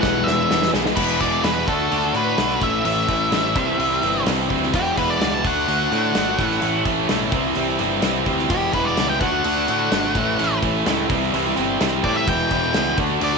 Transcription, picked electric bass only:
0, 0, Header, 1, 2, 480
1, 0, Start_track
1, 0, Tempo, 470588
1, 990, Time_signature, 4, 2, 24, 8
1, 13647, End_track
2, 0, Start_track
2, 0, Title_t, "Picked electric bass"
2, 0, Program_c, 0, 34
2, 32, Note_on_c, 0, 35, 87
2, 232, Note_off_c, 0, 35, 0
2, 264, Note_on_c, 0, 28, 92
2, 467, Note_off_c, 0, 28, 0
2, 513, Note_on_c, 0, 28, 88
2, 713, Note_off_c, 0, 28, 0
2, 745, Note_on_c, 0, 35, 90
2, 948, Note_off_c, 0, 35, 0
2, 991, Note_on_c, 0, 28, 77
2, 1192, Note_off_c, 0, 28, 0
2, 1230, Note_on_c, 0, 28, 78
2, 1432, Note_off_c, 0, 28, 0
2, 1467, Note_on_c, 0, 40, 72
2, 1670, Note_off_c, 0, 40, 0
2, 1709, Note_on_c, 0, 38, 80
2, 1911, Note_off_c, 0, 38, 0
2, 1955, Note_on_c, 0, 38, 81
2, 2155, Note_off_c, 0, 38, 0
2, 2185, Note_on_c, 0, 45, 78
2, 2389, Note_off_c, 0, 45, 0
2, 2425, Note_on_c, 0, 35, 87
2, 2630, Note_off_c, 0, 35, 0
2, 2665, Note_on_c, 0, 33, 91
2, 2870, Note_off_c, 0, 33, 0
2, 2908, Note_on_c, 0, 33, 78
2, 3112, Note_off_c, 0, 33, 0
2, 3145, Note_on_c, 0, 33, 79
2, 3350, Note_off_c, 0, 33, 0
2, 3384, Note_on_c, 0, 33, 72
2, 3629, Note_off_c, 0, 33, 0
2, 3629, Note_on_c, 0, 36, 91
2, 3833, Note_off_c, 0, 36, 0
2, 3859, Note_on_c, 0, 36, 85
2, 4067, Note_off_c, 0, 36, 0
2, 4107, Note_on_c, 0, 31, 80
2, 4312, Note_off_c, 0, 31, 0
2, 4349, Note_on_c, 0, 36, 90
2, 4554, Note_off_c, 0, 36, 0
2, 4594, Note_on_c, 0, 38, 85
2, 4797, Note_off_c, 0, 38, 0
2, 4831, Note_on_c, 0, 28, 87
2, 5035, Note_off_c, 0, 28, 0
2, 5075, Note_on_c, 0, 28, 79
2, 5277, Note_off_c, 0, 28, 0
2, 5315, Note_on_c, 0, 37, 83
2, 5553, Note_off_c, 0, 37, 0
2, 5553, Note_on_c, 0, 38, 88
2, 5757, Note_off_c, 0, 38, 0
2, 5795, Note_on_c, 0, 38, 78
2, 5998, Note_off_c, 0, 38, 0
2, 6037, Note_on_c, 0, 45, 89
2, 6239, Note_off_c, 0, 45, 0
2, 6274, Note_on_c, 0, 32, 75
2, 6478, Note_off_c, 0, 32, 0
2, 6518, Note_on_c, 0, 33, 91
2, 6720, Note_off_c, 0, 33, 0
2, 6747, Note_on_c, 0, 33, 82
2, 6954, Note_off_c, 0, 33, 0
2, 6989, Note_on_c, 0, 33, 75
2, 7195, Note_off_c, 0, 33, 0
2, 7243, Note_on_c, 0, 35, 70
2, 7443, Note_off_c, 0, 35, 0
2, 7466, Note_on_c, 0, 36, 90
2, 7673, Note_off_c, 0, 36, 0
2, 7707, Note_on_c, 0, 36, 89
2, 7914, Note_off_c, 0, 36, 0
2, 7951, Note_on_c, 0, 31, 81
2, 8156, Note_off_c, 0, 31, 0
2, 8189, Note_on_c, 0, 36, 76
2, 8395, Note_off_c, 0, 36, 0
2, 8429, Note_on_c, 0, 38, 89
2, 8635, Note_off_c, 0, 38, 0
2, 8668, Note_on_c, 0, 28, 79
2, 8874, Note_off_c, 0, 28, 0
2, 8913, Note_on_c, 0, 28, 86
2, 9117, Note_off_c, 0, 28, 0
2, 9149, Note_on_c, 0, 37, 79
2, 9354, Note_off_c, 0, 37, 0
2, 9388, Note_on_c, 0, 38, 87
2, 9594, Note_off_c, 0, 38, 0
2, 9635, Note_on_c, 0, 38, 86
2, 9838, Note_off_c, 0, 38, 0
2, 9875, Note_on_c, 0, 45, 82
2, 10077, Note_off_c, 0, 45, 0
2, 10116, Note_on_c, 0, 32, 81
2, 10318, Note_off_c, 0, 32, 0
2, 10355, Note_on_c, 0, 33, 91
2, 10557, Note_off_c, 0, 33, 0
2, 10600, Note_on_c, 0, 33, 80
2, 10800, Note_off_c, 0, 33, 0
2, 10835, Note_on_c, 0, 33, 78
2, 11037, Note_off_c, 0, 33, 0
2, 11070, Note_on_c, 0, 37, 83
2, 11273, Note_off_c, 0, 37, 0
2, 11320, Note_on_c, 0, 36, 93
2, 11519, Note_off_c, 0, 36, 0
2, 11565, Note_on_c, 0, 36, 85
2, 11762, Note_off_c, 0, 36, 0
2, 11807, Note_on_c, 0, 31, 91
2, 12003, Note_off_c, 0, 31, 0
2, 12049, Note_on_c, 0, 36, 90
2, 12244, Note_off_c, 0, 36, 0
2, 12282, Note_on_c, 0, 45, 93
2, 12480, Note_off_c, 0, 45, 0
2, 12520, Note_on_c, 0, 28, 89
2, 12718, Note_off_c, 0, 28, 0
2, 12763, Note_on_c, 0, 28, 79
2, 12959, Note_off_c, 0, 28, 0
2, 12995, Note_on_c, 0, 37, 80
2, 13195, Note_off_c, 0, 37, 0
2, 13239, Note_on_c, 0, 38, 99
2, 13437, Note_off_c, 0, 38, 0
2, 13471, Note_on_c, 0, 38, 87
2, 13647, Note_off_c, 0, 38, 0
2, 13647, End_track
0, 0, End_of_file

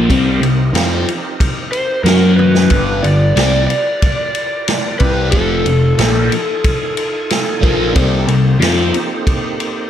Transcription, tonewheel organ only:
0, 0, Header, 1, 2, 480
1, 0, Start_track
1, 0, Tempo, 655738
1, 62, Time_signature, 4, 2, 24, 8
1, 7243, End_track
2, 0, Start_track
2, 0, Title_t, "Tonewheel organ"
2, 0, Program_c, 0, 16
2, 65, Note_on_c, 0, 70, 64
2, 66, Note_on_c, 0, 63, 68
2, 66, Note_on_c, 0, 67, 67
2, 68, Note_on_c, 0, 60, 68
2, 1487, Note_off_c, 0, 70, 0
2, 1488, Note_off_c, 0, 63, 0
2, 1488, Note_off_c, 0, 67, 0
2, 1489, Note_off_c, 0, 60, 0
2, 1494, Note_on_c, 0, 61, 72
2, 1496, Note_on_c, 0, 54, 70
2, 1497, Note_on_c, 0, 66, 65
2, 1500, Note_on_c, 0, 73, 72
2, 1972, Note_off_c, 0, 61, 0
2, 1973, Note_off_c, 0, 54, 0
2, 1974, Note_off_c, 0, 66, 0
2, 1975, Note_off_c, 0, 73, 0
2, 1983, Note_on_c, 0, 82, 65
2, 1988, Note_on_c, 0, 67, 63
2, 1989, Note_on_c, 0, 65, 65
2, 1990, Note_on_c, 0, 71, 67
2, 3882, Note_off_c, 0, 82, 0
2, 3884, Note_off_c, 0, 67, 0
2, 3885, Note_off_c, 0, 65, 0
2, 3885, Note_off_c, 0, 71, 0
2, 3903, Note_on_c, 0, 69, 70
2, 3906, Note_on_c, 0, 65, 71
2, 3907, Note_on_c, 0, 63, 69
2, 3908, Note_on_c, 0, 80, 68
2, 5803, Note_off_c, 0, 69, 0
2, 5804, Note_off_c, 0, 65, 0
2, 5805, Note_off_c, 0, 63, 0
2, 5805, Note_off_c, 0, 80, 0
2, 5823, Note_on_c, 0, 60, 70
2, 5825, Note_on_c, 0, 67, 66
2, 5826, Note_on_c, 0, 58, 68
2, 5828, Note_on_c, 0, 63, 70
2, 7243, Note_off_c, 0, 58, 0
2, 7243, Note_off_c, 0, 60, 0
2, 7243, Note_off_c, 0, 63, 0
2, 7243, Note_off_c, 0, 67, 0
2, 7243, End_track
0, 0, End_of_file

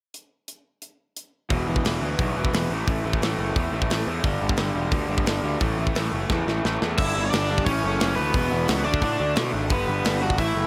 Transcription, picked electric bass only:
0, 0, Header, 1, 2, 480
1, 0, Start_track
1, 0, Tempo, 341491
1, 197, Time_signature, 4, 2, 24, 8
1, 14995, End_track
2, 0, Start_track
2, 0, Title_t, "Picked electric bass"
2, 0, Program_c, 0, 34
2, 2115, Note_on_c, 0, 28, 85
2, 2287, Note_off_c, 0, 28, 0
2, 2355, Note_on_c, 0, 28, 76
2, 2528, Note_off_c, 0, 28, 0
2, 2595, Note_on_c, 0, 28, 84
2, 2768, Note_off_c, 0, 28, 0
2, 2825, Note_on_c, 0, 38, 84
2, 3002, Note_off_c, 0, 38, 0
2, 3079, Note_on_c, 0, 35, 82
2, 3251, Note_off_c, 0, 35, 0
2, 3330, Note_on_c, 0, 28, 85
2, 3499, Note_off_c, 0, 28, 0
2, 3555, Note_on_c, 0, 28, 87
2, 3729, Note_off_c, 0, 28, 0
2, 3800, Note_on_c, 0, 33, 77
2, 3973, Note_off_c, 0, 33, 0
2, 4040, Note_on_c, 0, 33, 83
2, 4212, Note_off_c, 0, 33, 0
2, 4286, Note_on_c, 0, 33, 82
2, 4456, Note_off_c, 0, 33, 0
2, 4525, Note_on_c, 0, 33, 90
2, 4696, Note_off_c, 0, 33, 0
2, 4762, Note_on_c, 0, 30, 80
2, 4935, Note_off_c, 0, 30, 0
2, 4997, Note_on_c, 0, 40, 89
2, 5171, Note_off_c, 0, 40, 0
2, 5241, Note_on_c, 0, 33, 80
2, 5414, Note_off_c, 0, 33, 0
2, 5480, Note_on_c, 0, 33, 89
2, 5654, Note_off_c, 0, 33, 0
2, 5722, Note_on_c, 0, 40, 78
2, 5895, Note_off_c, 0, 40, 0
2, 5959, Note_on_c, 0, 31, 88
2, 6134, Note_off_c, 0, 31, 0
2, 6213, Note_on_c, 0, 31, 89
2, 6383, Note_off_c, 0, 31, 0
2, 6449, Note_on_c, 0, 31, 92
2, 6620, Note_off_c, 0, 31, 0
2, 6684, Note_on_c, 0, 28, 78
2, 6857, Note_off_c, 0, 28, 0
2, 6909, Note_on_c, 0, 38, 84
2, 7088, Note_off_c, 0, 38, 0
2, 7156, Note_on_c, 0, 31, 83
2, 7332, Note_off_c, 0, 31, 0
2, 7384, Note_on_c, 0, 31, 93
2, 7565, Note_off_c, 0, 31, 0
2, 7631, Note_on_c, 0, 38, 77
2, 7809, Note_off_c, 0, 38, 0
2, 7889, Note_on_c, 0, 33, 90
2, 8061, Note_off_c, 0, 33, 0
2, 8118, Note_on_c, 0, 33, 79
2, 8294, Note_off_c, 0, 33, 0
2, 8362, Note_on_c, 0, 33, 91
2, 8537, Note_off_c, 0, 33, 0
2, 8610, Note_on_c, 0, 30, 80
2, 8781, Note_off_c, 0, 30, 0
2, 8858, Note_on_c, 0, 40, 88
2, 9027, Note_off_c, 0, 40, 0
2, 9100, Note_on_c, 0, 33, 80
2, 9268, Note_off_c, 0, 33, 0
2, 9349, Note_on_c, 0, 33, 91
2, 9514, Note_off_c, 0, 33, 0
2, 9594, Note_on_c, 0, 40, 79
2, 9757, Note_off_c, 0, 40, 0
2, 9815, Note_on_c, 0, 31, 91
2, 10005, Note_off_c, 0, 31, 0
2, 10070, Note_on_c, 0, 31, 88
2, 10254, Note_off_c, 0, 31, 0
2, 10309, Note_on_c, 0, 31, 87
2, 10682, Note_off_c, 0, 31, 0
2, 10770, Note_on_c, 0, 33, 96
2, 10961, Note_off_c, 0, 33, 0
2, 11026, Note_on_c, 0, 30, 90
2, 11211, Note_off_c, 0, 30, 0
2, 11269, Note_on_c, 0, 30, 92
2, 11452, Note_off_c, 0, 30, 0
2, 11497, Note_on_c, 0, 38, 77
2, 11684, Note_off_c, 0, 38, 0
2, 11724, Note_on_c, 0, 28, 97
2, 11917, Note_off_c, 0, 28, 0
2, 11978, Note_on_c, 0, 28, 92
2, 12164, Note_off_c, 0, 28, 0
2, 12217, Note_on_c, 0, 37, 93
2, 12403, Note_off_c, 0, 37, 0
2, 12457, Note_on_c, 0, 38, 87
2, 12643, Note_off_c, 0, 38, 0
2, 12673, Note_on_c, 0, 45, 92
2, 12868, Note_off_c, 0, 45, 0
2, 12933, Note_on_c, 0, 38, 89
2, 13120, Note_off_c, 0, 38, 0
2, 13174, Note_on_c, 0, 47, 89
2, 13360, Note_off_c, 0, 47, 0
2, 13403, Note_on_c, 0, 32, 82
2, 13641, Note_off_c, 0, 32, 0
2, 13641, Note_on_c, 0, 31, 91
2, 13832, Note_off_c, 0, 31, 0
2, 13884, Note_on_c, 0, 31, 89
2, 14073, Note_off_c, 0, 31, 0
2, 14116, Note_on_c, 0, 31, 94
2, 14598, Note_off_c, 0, 31, 0
2, 14598, Note_on_c, 0, 33, 89
2, 14788, Note_off_c, 0, 33, 0
2, 14833, Note_on_c, 0, 30, 84
2, 14995, Note_off_c, 0, 30, 0
2, 14995, End_track
0, 0, End_of_file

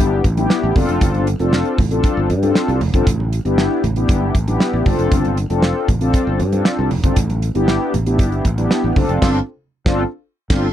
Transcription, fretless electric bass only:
0, 0, Header, 1, 2, 480
1, 0, Start_track
1, 0, Tempo, 512821
1, 948, Time_signature, 4, 2, 24, 8
1, 10037, End_track
2, 0, Start_track
2, 0, Title_t, "Fretless electric bass"
2, 0, Program_c, 0, 35
2, 0, Note_on_c, 0, 31, 96
2, 189, Note_off_c, 0, 31, 0
2, 227, Note_on_c, 0, 33, 90
2, 428, Note_off_c, 0, 33, 0
2, 593, Note_on_c, 0, 33, 95
2, 691, Note_off_c, 0, 33, 0
2, 710, Note_on_c, 0, 31, 108
2, 809, Note_off_c, 0, 31, 0
2, 834, Note_on_c, 0, 29, 85
2, 932, Note_off_c, 0, 29, 0
2, 950, Note_on_c, 0, 31, 106
2, 1250, Note_off_c, 0, 31, 0
2, 1311, Note_on_c, 0, 29, 85
2, 1510, Note_off_c, 0, 29, 0
2, 1671, Note_on_c, 0, 33, 91
2, 1870, Note_off_c, 0, 33, 0
2, 2032, Note_on_c, 0, 31, 82
2, 2152, Note_on_c, 0, 43, 100
2, 2166, Note_off_c, 0, 31, 0
2, 2351, Note_off_c, 0, 43, 0
2, 2510, Note_on_c, 0, 36, 90
2, 2610, Note_off_c, 0, 36, 0
2, 2630, Note_on_c, 0, 29, 86
2, 2730, Note_off_c, 0, 29, 0
2, 2751, Note_on_c, 0, 31, 84
2, 2850, Note_off_c, 0, 31, 0
2, 2871, Note_on_c, 0, 33, 110
2, 3171, Note_off_c, 0, 33, 0
2, 3230, Note_on_c, 0, 31, 77
2, 3430, Note_off_c, 0, 31, 0
2, 3590, Note_on_c, 0, 33, 86
2, 3790, Note_off_c, 0, 33, 0
2, 3828, Note_on_c, 0, 31, 96
2, 4029, Note_off_c, 0, 31, 0
2, 4070, Note_on_c, 0, 33, 89
2, 4270, Note_off_c, 0, 33, 0
2, 4430, Note_on_c, 0, 33, 85
2, 4529, Note_off_c, 0, 33, 0
2, 4548, Note_on_c, 0, 31, 105
2, 4648, Note_off_c, 0, 31, 0
2, 4670, Note_on_c, 0, 29, 89
2, 4769, Note_off_c, 0, 29, 0
2, 4789, Note_on_c, 0, 31, 107
2, 5090, Note_off_c, 0, 31, 0
2, 5149, Note_on_c, 0, 29, 85
2, 5349, Note_off_c, 0, 29, 0
2, 5507, Note_on_c, 0, 33, 93
2, 5708, Note_off_c, 0, 33, 0
2, 5868, Note_on_c, 0, 31, 83
2, 5988, Note_on_c, 0, 43, 100
2, 6002, Note_off_c, 0, 31, 0
2, 6189, Note_off_c, 0, 43, 0
2, 6352, Note_on_c, 0, 36, 89
2, 6451, Note_off_c, 0, 36, 0
2, 6471, Note_on_c, 0, 29, 83
2, 6570, Note_off_c, 0, 29, 0
2, 6586, Note_on_c, 0, 31, 89
2, 6687, Note_off_c, 0, 31, 0
2, 6707, Note_on_c, 0, 33, 115
2, 7008, Note_off_c, 0, 33, 0
2, 7069, Note_on_c, 0, 31, 83
2, 7269, Note_off_c, 0, 31, 0
2, 7431, Note_on_c, 0, 33, 87
2, 7665, Note_off_c, 0, 33, 0
2, 7665, Note_on_c, 0, 31, 94
2, 7867, Note_off_c, 0, 31, 0
2, 7908, Note_on_c, 0, 33, 93
2, 8109, Note_off_c, 0, 33, 0
2, 8273, Note_on_c, 0, 33, 86
2, 8371, Note_off_c, 0, 33, 0
2, 8388, Note_on_c, 0, 31, 103
2, 8488, Note_off_c, 0, 31, 0
2, 8508, Note_on_c, 0, 29, 94
2, 8608, Note_off_c, 0, 29, 0
2, 8630, Note_on_c, 0, 31, 109
2, 8793, Note_off_c, 0, 31, 0
2, 9229, Note_on_c, 0, 31, 100
2, 9392, Note_off_c, 0, 31, 0
2, 9829, Note_on_c, 0, 31, 101
2, 9992, Note_off_c, 0, 31, 0
2, 10037, End_track
0, 0, End_of_file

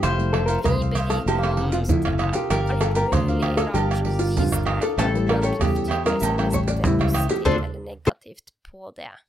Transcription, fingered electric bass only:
0, 0, Header, 1, 2, 480
1, 0, Start_track
1, 0, Tempo, 617920
1, 30, Time_signature, 4, 2, 24, 8
1, 6288, End_track
2, 0, Start_track
2, 0, Title_t, "Fingered electric bass"
2, 0, Program_c, 0, 33
2, 26, Note_on_c, 0, 29, 108
2, 436, Note_off_c, 0, 29, 0
2, 501, Note_on_c, 0, 36, 80
2, 914, Note_off_c, 0, 36, 0
2, 979, Note_on_c, 0, 29, 101
2, 1464, Note_on_c, 0, 41, 93
2, 1476, Note_off_c, 0, 29, 0
2, 1569, Note_off_c, 0, 41, 0
2, 1588, Note_on_c, 0, 30, 84
2, 1794, Note_off_c, 0, 30, 0
2, 1945, Note_on_c, 0, 31, 120
2, 2356, Note_off_c, 0, 31, 0
2, 2423, Note_on_c, 0, 38, 93
2, 2835, Note_off_c, 0, 38, 0
2, 2905, Note_on_c, 0, 31, 104
2, 3393, Note_on_c, 0, 43, 105
2, 3405, Note_off_c, 0, 31, 0
2, 3495, Note_off_c, 0, 43, 0
2, 3510, Note_on_c, 0, 31, 78
2, 3715, Note_off_c, 0, 31, 0
2, 3867, Note_on_c, 0, 33, 118
2, 4277, Note_off_c, 0, 33, 0
2, 4346, Note_on_c, 0, 40, 84
2, 4757, Note_off_c, 0, 40, 0
2, 4830, Note_on_c, 0, 33, 106
2, 5311, Note_off_c, 0, 33, 0
2, 5311, Note_on_c, 0, 45, 103
2, 5414, Note_off_c, 0, 45, 0
2, 5434, Note_on_c, 0, 37, 82
2, 5638, Note_off_c, 0, 37, 0
2, 5790, Note_on_c, 0, 38, 106
2, 5881, Note_off_c, 0, 38, 0
2, 6288, End_track
0, 0, End_of_file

